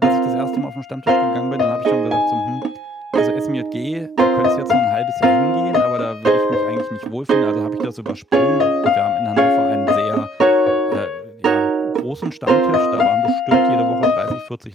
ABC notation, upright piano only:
X:1
M:4/4
L:1/8
Q:1/4=116
K:Bbm
V:1 name="Upright piano"
f4 f2 e2 | a6 z2 | c e f2 f2 e2 | c c2 z4 z |
d e f2 f2 e2 | d d2 z4 z | c e f2 f2 e2 |]